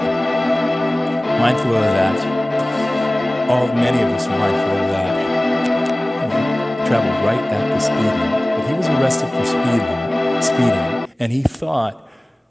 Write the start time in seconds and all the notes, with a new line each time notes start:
0.00 E3 B3 D4 G4 E5
1.24 D3 A3 C4 F4 E5
1.72 D3 A3 C4 F4 E5
2.50 D3 A3 C4 F4 E5
3.76 E3 B3 D4 G4 E5
4.26 E3 B3 D4 G4 E5
5.04 E3 B3 D4 G4 E5
6.29 D3 A3 C4 F4 E5
6.77 D3 A3 C4 F4 E5
7.55 D3 A3 C4 F4 E5
8.81 E3 B3 D4 G4 E5
9.32 E3 B3 D4 G4 E5
10.10 E3 B3 D4 G4 E5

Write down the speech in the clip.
Mindful of that, all, many of us are mindful of that. Travel right at the speed limit. But he was arrested for speed limit, speeding, and he thought